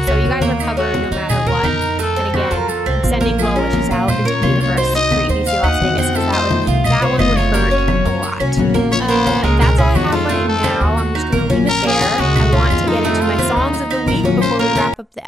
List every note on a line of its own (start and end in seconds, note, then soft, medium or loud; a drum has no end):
0.00 0.43 F#4 medium
0.07 0.23 C#2 medium
0.07 0.41 C#4 medium
0.07 high conga soft
0.07 claves medium
0.07 maracas soft
0.24 1.06 D#2 medium
0.24 high conga medium
0.24 maracas soft
0.41 0.76 A#3 medium
0.41 high conga medium
0.41 maracas medium
0.59 0.77 D#4 medium
0.59 high conga soft
0.59 claves medium
0.59 maracas loud
0.77 1.11 C#4 medium
0.77 1.10 F#4 medium
0.77 high conga soft
0.77 maracas soft
0.94 high conga medium
0.94 maracas soft
1.11 1.60 D#2 medium
1.11 1.46 D#4 medium
1.11 high conga soft
1.11 maracas medium
1.29 1.49 G#4 medium
1.29 high conga soft
1.29 low conga medium
1.29 claves medium
1.29 maracas loud
1.46 1.64 A#4 medium
1.46 1.99 A#4 loud
1.46 high conga soft
1.46 low conga medium
1.46 maracas soft
1.63 2.45 F2 medium
1.63 1.98 D#4 medium
1.63 high conga medium
1.63 claves medium
1.63 maracas soft
1.81 high conga soft
1.81 maracas medium
1.99 2.16 A3 medium
1.99 2.37 A4 medium
1.99 high conga soft
1.99 maracas medium
2.16 2.50 C4 medium
2.16 2.36 A4 medium
2.16 high conga soft
2.16 maracas soft
2.34 2.54 F#4 medium
2.34 2.59 C5 loud
2.34 high conga medium
2.34 claves medium
2.34 maracas soft
2.51 2.84 F2 medium
2.51 2.94 F4 medium
2.51 2.85 A4 medium
2.51 maracas medium
2.57 2.70 A#4 loud
2.69 3.05 A4 medium
2.69 high conga soft
2.69 maracas loud
2.86 3.02 C2 medium
2.86 3.20 C4 medium
2.86 high conga soft
2.86 claves medium
2.86 maracas soft
3.03 3.85 A#1 medium
3.03 3.30 F4 medium
3.03 high conga medium
3.03 maracas soft
3.21 3.54 A#3 medium
3.21 high conga medium
3.21 maracas medium
3.38 3.55 F3 medium
3.38 3.55 A#3 medium
3.38 3.55 C#4 medium
3.38 3.54 F4 medium
3.38 3.61 G#4 medium
3.38 high conga soft
3.38 claves medium
3.38 maracas medium
3.55 3.72 A#3 soft
3.55 3.89 C#4 medium
3.55 3.73 C#4 soft
3.55 3.72 F4 medium
3.55 3.92 A#4 medium
3.55 high conga soft
3.55 maracas soft
3.73 4.07 F3 medium
3.73 4.07 A#3 medium
3.73 4.07 C#4 medium
3.73 4.08 F4 medium
3.73 high conga medium
3.73 maracas soft
3.91 4.39 A#2 medium
3.91 4.24 F4 medium
3.91 high conga soft
3.91 maracas medium
4.08 4.29 C5 medium
4.08 muted steel-string acoustic guitar stroke medium
4.08 high conga soft
4.08 low conga medium
4.08 claves medium
4.08 maracas loud
4.24 4.41 A#3 soft
4.24 4.42 C#4 soft
4.24 4.41 F4 medium
4.24 4.42 A#4 medium
4.24 4.61 C#5 loud
4.24 high conga soft
4.24 maracas soft
4.42 5.24 C2 medium
4.42 4.59 F3 medium
4.42 4.59 A#3 medium
4.42 4.59 C#4 medium
4.42 4.76 F4 medium
4.42 4.58 F4 medium
4.42 high conga medium
4.42 claves medium
4.42 maracas soft
4.59 4.77 A#3 soft
4.59 4.77 C#4 soft
4.59 4.76 F4 medium
4.59 4.80 C#5 medium
4.59 high conga soft
4.59 maracas medium
4.77 4.94 C4 medium
4.77 4.94 D#4 medium
4.77 4.93 F#4 medium
4.77 4.94 C5 medium
4.77 high conga soft
4.77 maracas loud
4.94 5.28 D#4 medium
4.94 5.11 D#4 soft
4.94 5.11 F#4 soft
4.94 5.27 D#5 loud
4.94 high conga soft
4.94 maracas soft
5.11 5.45 C4 medium
5.11 5.46 D#4 medium
5.11 5.46 F#4 medium
5.11 high conga medium
5.11 claves medium
5.11 maracas soft
5.29 5.61 D#2 medium
5.29 5.63 C5 medium
5.29 maracas medium
5.46 5.65 F5 loud
5.46 muted steel-string acoustic guitar stroke medium
5.46 high conga soft
5.46 maracas loud
5.63 5.79 D#2 medium
5.63 5.97 D#4 medium
5.63 5.80 D#4 soft
5.63 5.80 F#4 soft
5.63 5.98 F#5 loud
5.63 high conga soft
5.63 claves medium
5.63 maracas soft
5.80 6.62 F2 medium
5.80 5.97 C4 medium
5.80 5.98 D#4 medium
5.80 5.96 F#4 medium
5.80 high conga medium
5.80 maracas soft
5.98 6.32 C4 medium
5.98 6.15 D#4 soft
5.98 6.15 F#4 soft
5.98 6.18 F#5 medium
5.98 high conga medium
5.98 maracas medium
6.14 6.31 C3 medium
6.14 6.32 D#3 medium
6.14 6.32 A3 medium
6.14 6.31 C4 medium
6.14 6.31 F4 medium
6.14 6.32 A4 medium
6.14 high conga soft
6.14 claves medium
6.14 maracas loud
6.32 6.48 A3 soft
6.32 6.48 C4 soft
6.32 6.66 D#4 medium
6.32 6.65 C5 loud
6.32 high conga soft
6.32 maracas soft
6.48 6.83 C3 medium
6.48 6.82 D#3 medium
6.48 6.83 A3 medium
6.48 6.83 C4 medium
6.48 6.83 F4 medium
6.48 high conga medium
6.48 maracas soft
6.67 7.16 C2 medium
6.67 7.01 F4 medium
6.67 high conga soft
6.67 maracas medium
6.84 7.05 D#5 loud
6.84 muted steel-string acoustic guitar stroke medium
6.84 high conga soft
6.84 low conga medium
6.84 claves medium
6.84 maracas medium
7.00 7.17 A3 soft
7.00 7.18 C4 soft
7.00 7.18 F4 soft
7.00 7.19 C5 medium
7.00 7.19 C#5 medium
7.00 high conga soft
7.00 maracas soft
7.18 8.00 F#1 medium
7.18 7.35 C3 medium
7.18 7.35 D#3 medium
7.18 7.35 A3 medium
7.18 7.34 C4 medium
7.18 7.53 F4 medium
7.18 7.33 F4 medium
7.18 7.38 D#5 loud
7.18 high conga medium
7.18 claves medium
7.18 maracas soft
7.35 7.53 A3 soft
7.35 7.53 C4 soft
7.35 7.52 F4 medium
7.35 8.57 C#5 medium
7.35 high conga soft
7.35 maracas medium
7.52 7.70 C#3 medium
7.52 7.70 F#3 medium
7.52 7.70 A#3 medium
7.52 7.71 A#3 medium
7.52 7.69 C#4 medium
7.52 7.68 F#4 medium
7.52 high conga soft
7.52 maracas loud
7.70 7.88 A#3 soft
7.70 7.88 C#4 medium
7.70 8.05 C#4 medium
7.70 7.87 F#4 medium
7.70 high conga soft
7.70 maracas soft
7.88 8.21 C#3 medium
7.88 8.21 F#3 medium
7.88 8.22 A#3 medium
7.88 8.22 C#4 medium
7.88 8.23 F#4 medium
7.88 high conga medium
7.88 claves medium
7.88 maracas soft
8.05 8.38 F#2 medium
8.05 8.39 A#4 medium
8.05 maracas medium
8.23 muted steel-string acoustic guitar stroke medium
8.23 high conga soft
8.23 maracas medium
8.40 8.56 C2 medium
8.40 8.57 A#3 soft
8.40 8.74 C#4 medium
8.40 8.57 C#4 soft
8.40 8.57 F#4 soft
8.40 high conga soft
8.40 claves medium
8.40 maracas soft
8.57 9.38 A#1 medium
8.57 8.74 C#3 medium
8.57 8.74 F#3 medium
8.57 8.75 A#3 medium
8.57 8.75 C#4 medium
8.57 8.74 F#4 medium
8.57 high conga medium
8.57 maracas soft
8.74 8.91 A#3 medium
8.74 8.91 A#3 soft
8.74 8.92 C#4 soft
8.74 8.91 F#4 medium
8.74 high conga medium
8.74 maracas medium
8.91 9.61 F3 medium
8.91 9.60 A#3 medium
8.91 9.61 C#4 medium
8.91 9.61 F4 medium
8.91 9.00 C#5 loud
8.91 high conga soft
8.91 claves medium
8.91 maracas medium
9.08 9.25 A#3 medium
9.08 9.41 C5 loud
9.08 high conga soft
9.08 maracas medium
9.27 9.43 C#4 medium
9.27 high conga medium
9.27 maracas medium
9.43 9.91 C#2 medium
9.43 9.77 G#3 medium
9.43 9.60 A#4 medium
9.43 high conga soft
9.43 maracas soft
9.60 9.79 A#4 loud
9.60 muted steel-string acoustic guitar stroke medium
9.60 high conga soft
9.60 low conga medium
9.60 claves medium
9.60 maracas medium
9.78 10.11 C#4 medium
9.78 9.97 G#4 medium
9.78 high conga soft
9.78 low conga medium
9.95 10.75 F2 medium
9.95 10.12 F3 medium
9.95 10.12 G#3 medium
9.95 10.12 D#4 medium
9.95 10.11 F4 medium
9.95 10.14 F#4 medium
9.95 high conga loud
9.95 claves medium
9.95 maracas medium
10.12 10.29 F3 medium
10.12 10.30 G#3 medium
10.12 10.29 D#4 medium
10.12 10.29 F4 medium
10.12 10.47 F4 loud
10.12 10.29 A4 medium
10.12 maracas soft
10.29 10.97 C3 medium
10.29 10.97 D#3 medium
10.29 10.63 A3 medium
10.29 10.98 A3 medium
10.29 10.98 C4 medium
10.29 11.34 F4 medium
10.29 high conga soft
10.29 maracas medium
10.47 10.85 A4 loud
10.47 high conga soft
10.63 10.81 C4 medium
10.63 high conga medium
10.63 claves medium
10.63 maracas medium
10.80 11.29 D#2 medium
10.80 11.33 F#4 medium
10.80 high conga soft
10.80 maracas soft
10.97 muted steel-string acoustic guitar stroke medium
10.97 high conga soft
10.97 maracas medium
11.15 11.32 D#4 medium
11.15 high conga soft
11.15 claves medium
11.32 12.13 A#1 medium
11.32 11.49 D#3 soft
11.32 11.49 F#3 medium
11.32 11.50 A#3 medium
11.32 11.49 F4 medium
11.32 11.49 A#4 medium
11.32 high conga medium
11.32 maracas medium
11.50 11.66 F#3 medium
11.50 11.67 A#3 medium
11.50 11.83 C#4 medium
11.50 11.66 F4 medium
11.50 high conga medium
11.50 maracas soft
11.67 12.36 F3 medium
11.67 12.35 A#3 medium
11.67 12.36 C#4 medium
11.67 12.36 F4 medium
11.67 11.84 A#4 loud
11.67 high conga soft
11.67 claves medium
11.67 maracas medium
11.84 12.01 A#3 medium
11.84 12.22 G#4 loud
11.84 high conga soft
12.01 12.18 C#4 medium
12.01 high conga medium
12.01 maracas medium
12.18 12.66 C#2 loud
12.18 12.52 G#3 medium
12.18 12.56 F#4 loud
12.18 high conga soft
12.18 maracas soft
12.36 muted steel-string acoustic guitar stroke medium
12.36 high conga soft
12.36 low conga loud
12.36 claves medium
12.36 maracas medium
12.53 12.86 C#4 medium
12.53 12.90 F4 loud
12.53 high conga soft
12.53 low conga medium
12.70 13.50 F2 medium
12.70 12.87 F3 medium
12.70 12.86 G#3 medium
12.70 12.86 D#4 medium
12.70 12.85 F4 medium
12.70 high conga medium
12.70 claves medium
12.70 maracas medium
12.86 13.04 F3 medium
12.86 13.04 G#3 medium
12.86 13.04 D#4 medium
12.86 13.23 D#4 medium
12.86 13.03 F4 medium
12.86 13.04 A4 medium
12.86 maracas soft
13.04 13.72 C3 medium
13.04 13.72 D#3 medium
13.04 13.38 A3 medium
13.04 13.73 A3 medium
13.04 13.73 C4 medium
13.04 14.09 F4 medium
13.04 high conga soft
13.04 maracas medium
13.21 13.57 F4 loud
13.21 high conga soft
13.21 maracas medium
13.39 13.55 C4 medium
13.39 high conga medium
13.39 claves medium
13.39 maracas medium
13.56 14.04 D#2 medium
13.56 14.07 D#4 medium
13.56 high conga soft
13.56 maracas soft
13.73 muted steel-string acoustic guitar stroke medium
13.73 high conga soft
13.73 maracas medium
13.90 14.07 D#4 medium
13.90 high conga soft
13.90 claves medium
13.90 maracas medium
14.06 14.88 A#1 medium
14.06 14.24 D#3 medium
14.06 14.24 F#3 medium
14.06 14.23 A#3 medium
14.06 14.22 F4 medium
14.06 14.24 A#4 medium
14.06 high conga medium
14.06 maracas medium
14.23 14.41 F#3 medium
14.23 14.41 A#3 medium
14.23 14.58 C#4 medium
14.23 14.40 F4 medium
14.23 high conga medium
14.23 maracas soft
14.41 14.94 F3 medium
14.41 14.94 A#3 medium
14.41 14.94 C#4 medium
14.41 14.94 F4 medium
14.41 14.57 C5 loud
14.41 high conga soft
14.41 claves medium
14.41 maracas medium
14.59 14.76 A#3 medium
14.59 14.91 A#4 loud
14.59 high conga soft
14.76 14.93 C#4 medium
14.76 high conga medium
14.76 maracas medium